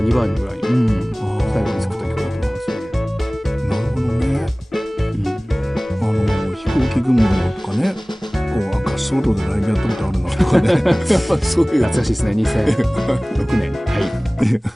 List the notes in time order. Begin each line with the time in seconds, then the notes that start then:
Already playing: A4
0.00 E4 A4 C#5
0.11 F#1 E4 A4 C#5, kick, closed hi-hat
0.23 closed hi-hat
0.36 B4, kick, closed hi-hat
0.49 muted fingered electric bass stroke, muted clean electric guitar stroke, closed hi-hat
0.63 E4 A4 C#5, snare
0.74 muted clean electric guitar stroke, closed hi-hat
0.87 A1 E4 A4 C#5, kick, closed hi-hat
1.01 muted clean electric guitar stroke, closed hi-hat
1.14 F#4, muted clean electric guitar stroke, snare, closed hi-hat
1.26 muted clean electric guitar stroke, muted fingered electric bass stroke, closed hi-hat
1.39 C#2 E4 A4 B4 C#5, kick, closed hi-hat
1.52 E4 A4 C#5, closed hi-hat
1.65 E4 A4 C#5, snare
1.78 F#2, closed hi-hat
1.90 A4, muted clean electric guitar stroke, closed hi-hat
2.03 E1 E4 A4 C#5, closed hi-hat
2.16 F#1 E4 A4 C#5, closed hi-hat
2.30 closed hi-hat
2.42 B4, kick, closed hi-hat
2.55 muted clean electric guitar stroke, muted fingered electric bass stroke, closed hi-hat
2.68 E4 A4 C#5, snare
2.80 muted clean electric guitar stroke, closed hi-hat
2.93 A1 E4 A4 C#5, kick, closed hi-hat
3.06 muted clean electric guitar stroke, closed hi-hat
3.19 E4 A4 C#5, kick, snare, closed hi-hat
3.32 muted clean electric guitar stroke, muted fingered electric bass stroke, closed hi-hat
3.44 C#2 E4 A4 B4 C#5, kick, closed hi-hat
3.57 muted clean electric guitar stroke, closed hi-hat
3.70 E4 A4 C#5, snare
3.84 C#2, closed hi-hat
3.95 F#1 A4, muted clean electric guitar stroke, closed hi-hat
4.08 E1 E4 A4 C#5, closed hi-hat
4.20 F#1 E4 A4 C#5, kick, closed hi-hat
4.35 closed hi-hat
4.48 kick, closed hi-hat
4.59 muted clean electric guitar stroke, muted fingered electric bass stroke, closed hi-hat
4.72 E4 A4 C#5, snare
4.85 muted clean electric guitar stroke, closed hi-hat
4.97 A1 E4 A4 C#5, kick, closed hi-hat
5.11 muted clean electric guitar stroke, closed hi-hat
5.23 F#4, muted clean electric guitar stroke, snare, closed hi-hat
5.36 muted clean electric guitar stroke, muted fingered electric bass stroke, closed hi-hat
5.49 C#2 E4 A4 B4 C#5, kick, closed hi-hat
5.62 E4 A4 C#5, closed hi-hat
5.75 E4 A4 C#5, snare
5.90 F#2, closed hi-hat
6.01 A4, muted clean electric guitar stroke, closed hi-hat
6.13 E1 E4 A4 C#5, closed hi-hat
6.26 F#1 F#3 E4 A4 C#5, kick, snare, crash
6.54 E4
6.65 F#1 F#3 E4 A4 C#5, kick, snare
6.78 F#1 F#3 E4 A4 C#5, kick, snare
7.05 F#4
7.17 F#1 E4 A4 C#5, kick, snare
7.22 F#3
7.30 F#1 F#3 E4 A4 C#5, kick, snare, crash
7.57 snare
7.70 snare
7.83 snare
7.96 snare
8.09 snare
8.22 snare
8.33 D2 D3 C#4 D4 E4 F#4 C#5, kick, closed hi-hat
8.47 closed hi-hat
8.59 B4, closed hi-hat
8.72 B1, muted clean electric guitar stroke, kick, closed hi-hat
8.84 C#2 E4 F#4 C#5, snare
8.98 muted clean electric guitar stroke, closed hi-hat
9.10 E4 F#4 A4 C#5, open hi-hat
9.23 D2, muted clean electric guitar stroke, kick, closed hi-hat
9.35 D2 F#3 E4 A4, muted clean electric guitar stroke, snare, closed hi-hat
9.48 muted clean electric guitar stroke, closed hi-hat
9.61 E4 F#4 C#5, closed hi-hat
9.75 B1 F#3 E4 F#4 A4 C#5, kick, closed hi-hat
9.87 E4 F#4 C#5, snare
10.01 C#2, closed hi-hat
10.14 B1, muted clean electric guitar stroke, kick, closed hi-hat
10.27 C#2 E4 F#4 C#5, closed hi-hat
10.38 D2 E4 F#4 C#5, kick, closed hi-hat
10.53 closed hi-hat
10.63 B4, closed hi-hat
10.77 D2, muted clean electric guitar stroke, closed hi-hat
10.90 E2 E4 F#4 C#5, snare
11.03 muted clean electric guitar stroke, closed hi-hat
11.15 E4 F#4 A4 C#5, kick, open hi-hat
11.29 D2, closed hi-hat
11.41 E2 F#3 E4 A4, muted clean electric guitar stroke, kick, snare, closed hi-hat
11.54 muted clean electric guitar stroke, closed hi-hat
11.67 E4 F#4 C#5, closed hi-hat
11.80 E2 F#3 E4 F#4 A4 C#5, closed hi-hat
11.93 D2, muted clean electric guitar stroke, snare
12.07 kick, closed hi-hat
12.19 B1 E4 F#4 C#5, kick, closed hi-hat
12.32 muted clean electric guitar stroke, closed hi-hat
12.43 C#2 B3 F4 G#4 B4 E5 F5, kick, closed hi-hat
12.58 closed hi-hat
12.71 C#5, closed hi-hat
12.83 G#1, muted clean electric guitar stroke, kick, closed hi-hat
12.96 B1 F4 B4 E5, snare
13.09 muted clean electric guitar stroke, closed hi-hat
13.21 F4 G#4 B4 E5, open hi-hat
13.34 C#2, muted clean electric guitar stroke, kick, closed hi-hat
13.47 C#2 F3 E4 G#4, muted clean electric guitar stroke, snare, closed hi-hat
13.61 muted clean electric guitar stroke, closed hi-hat
13.73 F4 B4 E5, closed hi-hat
13.86 G#1 F3 E4 F4 G#4 B4 E5, kick, closed hi-hat
13.99 F4 B4 E5, snare
14.13 B1, closed hi-hat
14.25 A1, muted clean electric guitar stroke, kick, closed hi-hat
14.38 B1 F4 B4 E5, closed hi-hat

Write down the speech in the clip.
2番ぐらいに、うん、最後に作った曲だと思いますね。なるほどね、うん、あの飛行機雲とかねこうあ滑走路でライブやったことあるなとかね。そういう懐かしいですね2006年。はい。